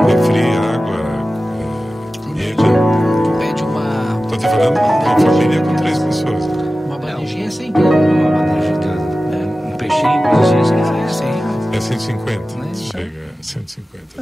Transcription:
X:1
M:4/4
L:1/16
Q:"Swing 16ths" 1/4=93
K:G#phr
V:1 name="Upright piano"
[dg] z12 z3 | z8 z3 [cf] [Be] [dg] [ea] [fb]- | [fb] z12 z3 | z12 z [d^a] [fb] [dg]- |
[dg] z12 z3 |]
V:2 name="Upright piano"
[A,,E,B,Fc]16 | [A,,E,B,FBc]16 | [G,,D,F,B,^Ac]16 | [G,,D,F,B,^Acd]16 |
[A,,E,B,Fc]16 |]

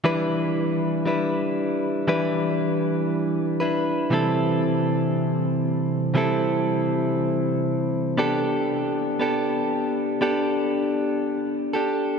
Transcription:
X:1
M:4/4
L:1/8
Q:1/4=59
K:Ephr
V:1 name="Clean electric guitar"
[E,G,DEB]2 [G,DEB]2 [E,G,DEB]3 [DEB] | [C,E,G,CEA]4 [C,E,G,CEA]4 | [B,DGA]2 [B,DGA]2 [B,DGA]3 [DGA] |]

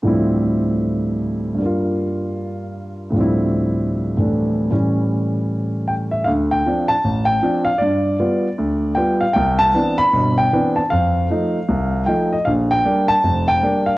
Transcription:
X:1
M:4/4
L:1/8
Q:"Swing" 1/4=154
K:Dm
V:1 name="Grand piano"
z8 | z8 | z8 | z6 g e |
f g2 a2 g2 f | d6 g f | g a2 =b2 g2 a | f6 g _e |
f g2 a2 g2 f |]
V:2 name="Grand piano" clef=bass
[D,,A,,F,G,CE]8 | [G,,G,B,F]8 | [D,,A,,F,G,CE]4- [D,,A,,F,G,CE] [A,,E,A,D]3 | [A,,E,G,^C]8 |
D,,2 [F,CD] z A,,,2 [F,CD] z | G,,2 [G,=B,F] z D,,2 [G,B,F] z | C,,2 [E,=B,CD] z [G,,,=B,,]2 [E,B,CD] z | F,,2 [F,A,_E] z C,,2 [F,A,E] z |
B,,,2 [G,B,D] z [F,,,F,,]2 [G,B,D] z |]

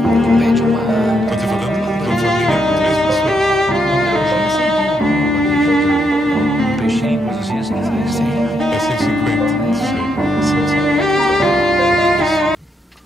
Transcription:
X:1
M:6/8
L:1/16
Q:3/8=49
K:Gm
V:1 name="Grand piano"
[E,,,E,,] B,, G B e g e g e G B,, G | C,, G,, G c e g C,, C, A c e a | D,, D, G B g B D,, A,, A d ^f a | G,,, D,, B d g b A,,, A,, c d ^f c' |
G,,, D,, B d g b C,, G,, c e g c' |]
V:2 name="Cello"
B,4 A,2 G,4 F2 | E4 G2 F2 E4 | D6- D C B, A, G, A, | B,4 E2 D3 B, C2 |
D4 G2 F4 E2 |]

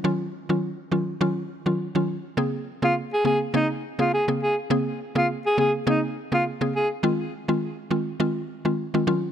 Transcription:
X:1
M:4/4
L:1/16
Q:"Swing 16ths" 1/4=103
K:Bbm
V:1 name="Alto saxophone"
z16 | z3 F z A A z E z2 F A z A z | z3 F z A A z E z2 F z2 A z | z16 |]
V:2 name="Synth pluck"
[E,G,DF]2 z [E,G,DF] z2 [E,G,DF]2 [E,G,DF]2 z [E,G,DF] z [E,G,DF] z2 | [D,B,CA]2 z [D,B,CA] z2 [D,B,CA]2 [D,B,CA]2 z [D,B,CA] z [D,B,CA] z2 | [D,B,CA]2 z [D,B,CA] z2 [D,B,CA]2 [D,B,CA]2 z [D,B,CA] z [D,B,CA] z2 | [E,A,CF]2 z [E,A,CF] z2 [E,A,CF]2 [E,A,CF]2 z [E,A,CF] z [E,A,CF] [E,G,DF]2 |]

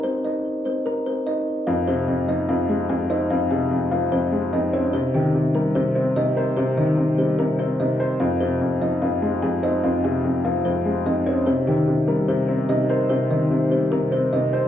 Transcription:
X:1
M:4/4
L:1/8
Q:1/4=147
K:Fm
V:1 name="Kalimba"
[Cc] [Ee]2 [Cc] [Bb] [Cc] [Ee] z | [Ff] [Cc]2 [Ee] [Ff]2 [Aa] [Ee] | [Ff] [Aa]2 [Ff] [Cc]2 [Ee] [Dd] | [Cc] [Gg]2 [Bb] [Cc]2 [Ee] [Bb] |
[Cc] [Ee]2 [Cc] [Bb] [Cc] [Ee] z | [Ff] [Cc]2 [Ee] [Ff]2 [Aa] [Ee] | [Ff] [Aa]2 [Ff] [Cc]2 [Ee] [Dd] | [Cc] [Gg]2 [Bb] [Cc]2 [Ee] [Bb] |
[Cc] [Ee]2 [Cc] [Bb] [Cc] [Ee] z |]
V:2 name="Felt piano" clef=bass
z8 | F,, C, F,, F, F,, A, F,, C | F,, C, F,, F, F,, A, F,, C | C, E, C, G, C, C C, c |
C, E, C, G, C, C C, c | F,, C, F,, F, F,, A, F,, C | F,, C, F,, F, F,, A, F,, C | C, E, C, G, C, C C, c |
C, E, C, G, C, C C, c |]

